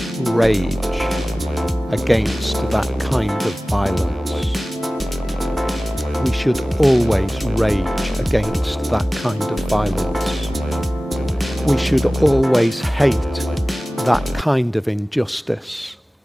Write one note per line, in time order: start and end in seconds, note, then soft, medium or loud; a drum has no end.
0.00 14.41 D3 medium
0.00 3.97 F3 medium
0.00 14.41 A3 medium
0.00 0.23 C4 medium
0.00 14.41 C4 medium
0.00 0.23 E4 medium
0.00 0.23 F4 medium
0.00 0.23 A4 loud
0.14 closed hi-hat soft
0.14 shaker soft
0.26 0.40 C4 medium
0.26 0.40 E4 medium
0.26 0.40 F4 medium
0.26 0.40 A4 medium
0.26 shaker loud
0.42 0.97 F1 loud
0.42 snare medium
0.42 shaker soft
0.54 closed hi-hat medium
0.54 shaker medium
0.71 closed hi-hat soft
0.71 shaker soft
0.83 0.97 C4 medium
0.83 0.97 E4 medium
0.83 0.97 F4 medium
0.83 0.97 A4 medium
0.83 snare soft
0.83 shaker loud
1.00 1.38 A1 loud
1.00 1.17 C4 loud
1.00 1.17 E4 medium
1.00 1.17 F4 medium
1.00 1.17 A4 loud
1.00 shaker soft
1.11 snare loud
1.11 closed hi-hat medium
1.11 shaker medium
1.28 closed hi-hat medium
1.28 shaker soft
1.40 1.67 D2 loud
1.40 shaker loud
1.57 2.52 C4 medium
1.57 2.52 E4 medium
1.57 2.52 F4 medium
1.57 2.52 A4 medium
1.57 closed hi-hat soft
1.57 shaker soft
1.68 kick loud
1.68 closed hi-hat medium
1.68 shaker medium
1.97 2.81 C2 loud
1.97 shaker medium
2.14 kick loud
2.14 closed hi-hat soft
2.14 shaker soft
2.26 snare loud
2.26 shaker medium
2.42 closed hi-hat soft
2.42 shaker soft
2.54 2.68 C4 medium
2.54 2.68 E4 medium
2.54 2.68 F4 medium
2.54 2.68 A4 medium
2.54 shaker loud
2.71 snare medium
2.71 closed hi-hat medium
2.71 shaker soft
2.83 3.26 C2 loud
2.83 closed hi-hat medium
2.83 shaker medium
3.00 closed hi-hat soft
3.00 shaker soft
3.12 3.25 C4 medium
3.12 3.25 E4 medium
3.12 3.25 F4 medium
3.12 3.25 A4 medium
3.12 kick medium
3.12 shaker loud
3.29 3.46 C4 medium
3.29 3.46 E4 medium
3.29 3.46 F4 medium
3.29 3.46 A4 loud
3.29 shaker soft
3.40 snare loud
3.40 closed hi-hat medium
3.40 shaker medium
3.57 closed hi-hat medium
3.57 shaker soft
3.69 kick loud
3.69 shaker loud
3.85 3.95 D2 medium
3.85 4.80 C4 medium
3.85 4.80 E4 medium
3.85 4.80 F4 medium
3.85 4.80 A4 medium
3.85 closed hi-hat soft
3.85 shaker soft
3.97 4.40 D2 loud
3.97 8.54 E5 medium
3.97 kick loud
3.97 closed hi-hat medium
3.97 shaker medium
4.26 shaker medium
4.42 kick loud
4.42 closed hi-hat soft
4.42 shaker soft
4.55 snare loud
4.55 closed hi-hat medium
4.55 shaker medium
4.72 closed hi-hat soft
4.72 shaker soft
4.83 4.97 C4 medium
4.83 4.97 E4 medium
4.83 4.97 F4 medium
4.83 4.97 A4 medium
4.83 shaker loud
5.00 5.54 F1 loud
5.00 snare medium
5.00 closed hi-hat medium
5.00 shaker soft
5.12 closed hi-hat medium
5.12 shaker medium
5.29 snare soft
5.29 closed hi-hat soft
5.29 shaker soft
5.40 5.54 C4 medium
5.40 5.54 E4 medium
5.40 5.54 F4 medium
5.40 5.54 A4 medium
5.40 shaker medium
5.57 5.95 A1 loud
5.57 5.74 C4 loud
5.57 5.74 E4 medium
5.57 5.74 F4 medium
5.57 5.74 A4 loud
5.57 shaker soft
5.69 snare loud
5.69 closed hi-hat medium
5.69 shaker medium
5.86 closed hi-hat medium
5.86 shaker soft
5.97 6.24 D2 loud
5.97 shaker loud
6.14 7.09 C4 medium
6.14 7.09 E4 medium
6.14 7.09 F4 medium
6.14 7.09 A4 medium
6.14 closed hi-hat soft
6.14 shaker soft
6.26 kick loud
6.26 closed hi-hat medium
6.26 shaker medium
6.54 7.38 C2 loud
6.54 shaker loud
6.71 kick loud
6.71 closed hi-hat soft
6.71 shaker soft
6.83 snare loud
6.83 closed hi-hat medium
6.83 shaker medium
7.00 closed hi-hat soft
7.00 shaker soft
7.11 7.26 C4 medium
7.11 7.26 E4 medium
7.11 7.26 F4 medium
7.11 7.26 A4 medium
7.11 kick medium
7.11 shaker medium
7.29 snare medium
7.29 closed hi-hat medium
7.29 shaker soft
7.40 7.67 A1 loud
7.40 closed hi-hat medium
7.40 shaker soft
7.57 closed hi-hat soft
7.57 shaker soft
7.69 8.53 F1 loud
7.69 7.83 C4 medium
7.69 7.83 E4 medium
7.69 7.83 F4 medium
7.69 7.83 A4 medium
7.69 kick medium
7.69 shaker medium
7.86 8.03 C4 loud
7.86 8.03 E4 medium
7.86 8.03 F4 medium
7.86 8.03 A4 loud
7.86 shaker soft
7.98 snare loud
7.98 closed hi-hat medium
7.98 shaker medium
8.15 closed hi-hat medium
8.15 shaker soft
8.26 kick loud
8.26 shaker loud
8.43 9.38 C4 medium
8.43 9.38 E4 medium
8.43 9.38 F4 medium
8.43 9.38 A4 medium
8.43 closed hi-hat soft
8.43 shaker soft
8.54 8.97 D2 medium
8.54 13.11 F3 medium
8.54 kick loud
8.54 closed hi-hat medium
8.54 shaker medium
8.84 shaker medium
9.00 kick loud
9.00 closed hi-hat soft
9.00 shaker soft
9.12 snare loud
9.12 closed hi-hat medium
9.12 shaker medium
9.29 closed hi-hat soft
9.29 shaker soft
9.40 9.54 C4 medium
9.40 9.54 E4 medium
9.40 9.54 F4 medium
9.40 9.54 A4 medium
9.40 shaker loud
9.57 10.11 F1 loud
9.57 snare medium
9.57 closed hi-hat medium
9.57 shaker soft
9.69 closed hi-hat medium
9.69 shaker medium
9.86 snare soft
9.86 closed hi-hat soft
9.86 shaker soft
9.98 10.11 C4 medium
9.98 10.11 E4 medium
9.98 10.11 F4 medium
9.98 10.11 A4 medium
9.98 shaker loud
10.14 10.52 A1 loud
10.14 10.31 C4 loud
10.14 10.31 E4 medium
10.14 10.31 F4 medium
10.14 10.31 A4 loud
10.14 shaker soft
10.21 closed hi-hat medium
10.26 snare loud
10.26 shaker medium
10.43 closed hi-hat medium
10.43 shaker soft
10.54 10.81 D2 loud
10.54 shaker loud
10.71 11.66 C4 medium
10.71 11.66 E4 medium
10.71 11.66 F4 medium
10.71 11.66 A4 medium
10.71 closed hi-hat soft
10.71 shaker soft
10.83 kick loud
10.83 closed hi-hat medium
10.83 shaker medium
11.11 11.95 C2 loud
11.11 shaker medium
11.28 kick loud
11.28 closed hi-hat soft
11.28 shaker soft
11.41 snare loud
11.41 closed hi-hat medium
11.41 shaker soft
11.57 closed hi-hat soft
11.57 shaker soft
11.68 11.83 C4 medium
11.68 11.83 E4 medium
11.68 11.83 F4 medium
11.68 11.83 A4 medium
11.68 shaker medium
11.86 snare medium
11.86 closed hi-hat medium
11.86 shaker soft
11.97 12.40 C2 medium
11.97 closed hi-hat medium
11.97 shaker medium
12.14 closed hi-hat soft
12.14 shaker soft
12.26 12.40 C4 medium
12.26 12.40 E4 medium
12.26 12.40 F4 medium
12.26 12.40 A4 medium
12.26 kick medium
12.26 shaker medium
12.43 12.60 C4 loud
12.43 12.60 E4 medium
12.43 12.60 F4 medium
12.43 12.60 A4 loud
12.43 shaker soft
12.54 snare loud
12.54 closed hi-hat medium
12.54 shaker medium
12.71 closed hi-hat soft
12.71 shaker soft
12.83 kick loud
12.83 shaker loud
13.00 13.10 D2 loud
13.00 13.95 C4 medium
13.00 13.95 E4 medium
13.00 13.95 F4 medium
13.00 13.95 A4 loud
13.00 closed hi-hat soft
13.00 shaker soft
13.11 13.54 D2 loud
13.11 14.41 D4 medium
13.11 kick loud
13.11 closed hi-hat medium
13.11 shaker soft
13.40 shaker medium
13.57 kick loud
13.57 closed hi-hat soft
13.57 shaker soft
13.69 snare loud
13.69 closed hi-hat medium
13.69 shaker soft
13.86 closed hi-hat soft
13.86 shaker soft
13.98 14.11 C4 medium
13.98 14.11 E4 medium
13.98 14.11 F4 medium
13.98 14.11 A4 medium
13.98 shaker loud
14.06 closed hi-hat medium
14.14 14.41 F1 loud
14.14 snare medium
14.14 shaker soft
14.26 closed hi-hat medium
14.26 shaker medium